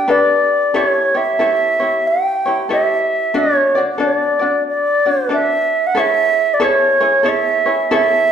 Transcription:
0.00 0.12 G5 loud
0.08 0.73 D4 medium
0.08 0.74 G4 medium
0.08 0.74 A4 medium
0.08 0.73 B4 medium
0.08 0.77 D5 medium
0.74 1.15 E4 medium
0.74 1.14 G4 medium
0.74 1.14 A4 medium
0.74 1.18 C#5 medium
0.74 1.13 C#5 medium
1.14 1.39 E4 soft
1.14 1.39 G4 soft
1.14 1.39 C#5 soft
1.14 2.09 E5 loud
1.39 1.80 E4 medium
1.39 1.79 G4 medium
1.39 1.79 A4 medium
1.39 1.78 C#5 medium
1.80 2.46 E4 soft
1.80 2.45 G4 soft
1.80 2.44 C#5 soft
2.07 2.71 G5 medium
2.46 2.69 E4 soft
2.46 2.69 G4 soft
2.46 2.69 C#5 medium
2.69 3.34 E4 medium
2.69 3.34 G4 medium
2.69 3.34 A4 medium
2.69 3.35 C#5 medium
2.69 3.40 E5 medium
3.34 3.75 D4 medium
3.34 3.76 F#4 medium
3.34 3.75 A4 medium
3.38 3.82 C#5 medium
3.75 3.98 D4 soft
3.75 3.98 F#4 soft
3.75 3.99 D5 medium
3.98 4.41 D4 medium
3.98 4.40 F#4 medium
3.98 4.40 A4 medium
3.98 4.38 D5 medium
4.05 4.63 D5 medium
4.39 5.06 D4 soft
4.39 5.05 F#4 soft
4.39 5.04 D5 soft
4.69 5.28 D5 medium
5.06 5.29 D4 soft
5.06 5.30 F#4 soft
5.06 5.30 D5 soft
5.29 5.95 D4 soft
5.29 5.95 F#4 medium
5.29 5.95 A4 medium
5.29 5.94 D5 medium
5.33 5.88 E5 medium
5.87 6.01 F#5 medium
5.95 6.59 E4 medium
5.95 6.59 G#4 medium
5.95 6.59 A4 medium
5.95 6.60 C#5 medium
5.99 6.55 E5 loud
6.54 6.66 D5 medium
6.60 7.01 E4 medium
6.60 7.00 G#4 medium
6.60 7.00 A4 medium
6.60 6.99 C#5 medium
6.64 7.30 C#5 medium
7.00 7.23 E4 soft
7.00 7.24 G#4 medium
7.00 7.23 C#5 soft
7.23 7.66 E4 medium
7.23 7.66 G#4 medium
7.23 7.65 A4 medium
7.23 7.65 C#5 medium
7.29 7.93 E5 loud
7.66 7.90 E4 soft
7.66 7.90 G#4 soft
7.66 7.91 C#5 soft
7.91 8.32 E4 medium
7.91 8.32 G#4 medium
7.91 8.32 A4 medium
7.91 8.32 C#5 medium
7.95 8.32 E5 loud

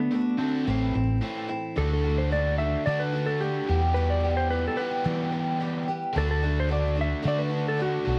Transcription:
0.00 0.11 A3 soft
0.00 0.38 B3 medium
0.00 0.13 D4 soft
0.00 0.12 F#4 medium
0.11 0.39 D3 medium
0.11 0.40 A3 medium
0.11 0.40 D4 medium
0.11 0.39 F#4 medium
0.38 0.65 D3 medium
0.38 1.18 C4 medium
0.38 0.68 D4 soft
0.38 0.67 F#4 soft
0.43 0.67 A3 soft
0.67 0.92 A1 loud
0.67 0.95 A2 medium
0.67 0.95 E3 medium
0.67 0.95 A3 medium
0.67 0.94 C4 medium
0.67 0.93 E4 medium
0.94 1.20 A1 medium
0.94 1.19 A2 medium
0.94 1.20 E3 medium
0.94 1.21 A3 soft
0.94 1.22 C4 soft
0.94 1.22 E4 soft
1.21 1.48 A2 medium
1.21 1.49 E3 medium
1.21 1.50 A3 medium
1.21 1.48 C4 medium
1.21 1.47 E4 medium
1.48 1.75 A2 medium
1.48 1.74 E3 medium
1.48 1.76 A3 soft
1.48 1.77 C4 medium
1.48 1.77 E4 medium
1.76 2.75 D2 medium
1.76 2.04 D3 medium
1.76 2.05 A3 medium
1.76 2.04 D4 medium
1.76 2.03 F#4 medium
1.76 1.92 A4 medium
1.93 2.21 A4 medium
2.04 2.30 A3 soft
2.04 2.31 D4 soft
2.04 2.32 F#4 medium
2.18 2.32 C5 medium
2.31 2.59 D3 medium
2.31 2.59 A3 medium
2.31 2.58 D4 medium
2.31 2.57 F#4 medium
2.31 2.58 D5 medium
2.58 2.85 A3 soft
2.58 2.86 D4 soft
2.58 2.86 F#4 soft
2.58 2.85 E5 medium
2.86 3.14 D3 medium
2.86 3.60 D3 loud
2.86 3.14 A3 medium
2.86 3.14 D4 medium
2.86 3.12 F#4 medium
2.86 3.01 D5 loud
2.99 3.28 B4 medium
3.13 3.40 A3 soft
3.13 3.42 D4 soft
3.13 3.41 F#4 soft
3.26 3.42 A4 medium
3.40 3.69 D3 medium
3.40 3.69 A3 medium
3.40 3.69 D4 medium
3.40 3.68 F#4 medium
3.40 3.80 G4 medium
3.67 4.76 E2 medium
3.67 4.67 E2 medium
3.67 4.76 B2 medium
3.67 3.95 E3 soft
3.67 3.95 G3 soft
3.67 3.95 B3 soft
3.67 3.96 G4 medium
3.94 4.23 E2 medium
3.94 4.24 B2 medium
3.94 4.24 E3 medium
3.94 4.23 G3 medium
3.94 4.23 B3 medium
3.94 4.22 G4 medium
3.94 4.10 B4 medium
4.10 4.36 D5 medium
4.23 4.48 E3 soft
4.23 4.50 G3 soft
4.23 4.51 B3 soft
4.23 4.51 G4 medium
4.37 4.50 C5 medium
4.50 4.78 E3 medium
4.50 4.79 G3 medium
4.50 4.78 B3 medium
4.50 4.78 G4 medium
4.50 4.65 B4 medium
4.68 4.81 A4 medium
4.77 5.87 E2 medium
4.77 5.87 B2 medium
4.77 5.04 G3 soft
4.77 5.05 B3 medium
4.77 5.05 G4 medium
4.77 5.29 B4 medium
4.81 5.04 E3 soft
5.04 5.33 E2 medium
5.04 5.33 B2 medium
5.04 5.33 E3 medium
5.04 6.03 E3 loud
5.04 5.33 G3 medium
5.04 5.32 B3 medium
5.04 5.31 G4 medium
5.32 5.59 E3 soft
5.32 5.59 G3 soft
5.32 5.60 B3 soft
5.32 5.60 G4 medium
5.60 5.88 E3 medium
5.60 5.88 G3 medium
5.60 5.87 B3 medium
5.60 5.87 G4 medium
5.88 6.15 E3 soft
5.88 6.16 G3 medium
5.88 6.16 B3 medium
5.88 6.15 G4 medium
6.15 7.13 D2 loud
6.15 6.43 D3 medium
6.15 6.43 A3 medium
6.15 6.42 D4 medium
6.15 6.41 F#4 medium
6.15 6.30 A4 medium
6.31 6.58 A4 medium
6.42 6.68 A3 soft
6.42 6.69 D4 soft
6.42 6.70 F#4 medium
6.60 6.72 C5 medium
6.69 6.97 D3 medium
6.69 6.97 A3 medium
6.69 6.96 D4 medium
6.69 6.94 F#4 medium
6.69 7.00 D5 medium
6.96 7.22 A3 soft
6.96 7.23 D4 soft
6.96 7.23 F#4 medium
7.01 7.27 E5 medium
7.22 7.51 D3 medium
7.22 7.98 D3 loud
7.22 7.51 A3 medium
7.22 7.50 D4 medium
7.22 7.48 F#4 medium
7.28 7.40 D5 loud
7.38 7.66 B4 medium
7.50 7.77 A3 soft
7.50 7.78 D4 soft
7.50 7.78 F#4 medium
7.68 7.80 A4 medium
7.77 8.06 D3 medium
7.77 8.06 A3 medium
7.77 8.05 D4 medium
7.77 8.04 F#4 medium
7.82 8.19 F#4 medium
8.04 8.19 B1 medium
8.04 8.19 B2 medium
8.04 8.19 F#3 medium
8.04 8.19 A3 soft
8.04 8.19 B3 medium
8.04 8.19 D4 soft
8.04 8.19 F#4 soft

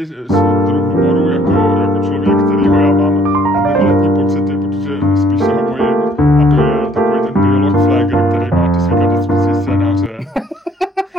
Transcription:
0.29 1.43 G2 soft
0.29 1.46 G3 soft
0.29 1.48 A#3 soft
0.29 1.50 F4 soft
0.34 1.50 A4 soft
0.94 1.48 F3 soft
0.94 1.49 C4 soft
0.94 1.49 G4 soft
0.94 1.50 A#4 soft
1.44 2.60 G2 soft
1.44 2.25 G3 soft
1.50 2.67 A#3 soft
1.50 2.68 F4 soft
1.55 2.70 A4 soft
2.26 2.63 G3 soft
2.26 2.66 A3 soft
2.26 2.66 D4 soft
2.26 2.67 G4 soft
2.62 3.77 G2 soft
2.62 3.80 G3 soft
2.67 3.83 D4 soft
2.67 3.85 F4 soft
2.73 3.87 A#4 soft
3.25 3.37 D6 soft
3.35 3.48 C6 soft
3.45 3.62 A#5 soft
3.55 3.71 F5 soft
3.65 3.77 D5 soft
3.75 4.98 G2 soft
3.75 3.88 C5 soft
3.82 5.00 G3 soft
3.82 5.01 D4 soft
3.87 5.03 F4 soft
3.87 5.04 A#4 soft
5.01 5.35 G2 medium
5.40 5.67 A3 soft
5.40 5.67 A#3 soft
5.40 5.67 F4 soft
5.40 5.67 G4 soft
5.79 6.06 A3 soft
5.79 6.06 A#3 soft
5.79 6.06 F4 soft
5.79 6.06 G4 medium
6.18 6.52 D2 medium
6.18 6.52 D3 medium
6.57 6.84 A3 soft
6.57 6.84 A#3 soft
6.57 6.84 F4 soft
6.57 6.84 G4 soft
6.96 7.22 A3 soft
6.96 7.23 A#3 soft
6.96 7.23 F4 soft
6.96 7.23 G4 medium
7.35 7.69 G2 medium
7.35 7.69 G3 medium
7.74 8.00 G2 soft
7.74 8.00 A#3 soft
7.74 8.00 D4 soft
7.74 8.00 F4 soft
8.13 8.39 G2 soft
8.13 8.39 A#3 soft
8.13 8.39 D4 soft
8.13 8.39 F4 medium
8.52 8.85 F2 medium
8.91 9.17 G2 soft
8.91 9.17 A#3 soft
8.91 9.17 D4 soft
8.91 9.17 F4 soft
9.29 9.55 G2 soft
9.29 9.56 A#3 soft
9.29 9.56 D4 soft
9.29 9.56 F4 soft
9.68 10.01 G2 medium

